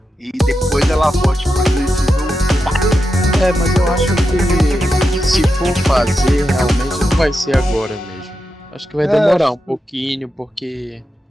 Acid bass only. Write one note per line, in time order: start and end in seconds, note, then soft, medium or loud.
3.76 3.81 G3 medium
3.87 3.91 F#3 medium
4.08 4.12 G3 medium
4.18 4.23 F#3 medium
4.39 4.44 G3 medium
4.50 4.54 F#3 medium
4.70 4.75 G3 medium
4.81 4.86 F#3 medium
5.02 5.07 G3 medium
5.12 5.17 F#3 medium
5.33 5.38 G3 medium
5.44 5.49 F#3 medium
5.65 5.70 G3 medium
5.75 5.80 F#3 medium
5.96 6.01 G3 medium
6.07 6.12 F#3 medium
6.28 6.33 G3 medium
6.38 6.43 F#3 medium
6.49 6.52 F#3 loud
6.59 6.64 F#3 loud
6.70 6.73 C#4 medium
6.80 6.83 F#4 medium
6.91 6.96 F#3 medium
7.01 7.06 F#3 medium
7.12 7.23 F#3 loud
7.54 7.73 F#3 medium